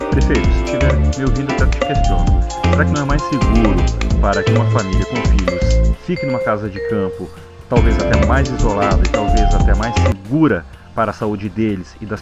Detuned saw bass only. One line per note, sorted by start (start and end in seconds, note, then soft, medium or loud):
0.12 0.42 C2 medium
0.44 0.56 D1 loud
0.81 1.10 D2 medium
1.27 1.34 D1 medium
1.59 1.70 D1 loud
1.95 2.25 D1 loud
2.27 2.39 F1 loud
2.64 2.93 F2 medium
3.10 3.17 F1 loud
3.42 3.80 F1 loud
3.78 4.08 A1 loud
4.10 4.22 A1 loud
4.47 4.77 A2 medium
4.93 5.00 A1 loud
5.25 5.36 A1 loud
5.62 5.91 A1 loud
7.77 7.88 D1 loud
8.13 8.43 D2 medium
8.59 8.67 D1 loud
8.91 9.03 D1 loud
9.28 9.57 D1 loud
9.60 9.71 F1 loud
9.97 10.12 F2 medium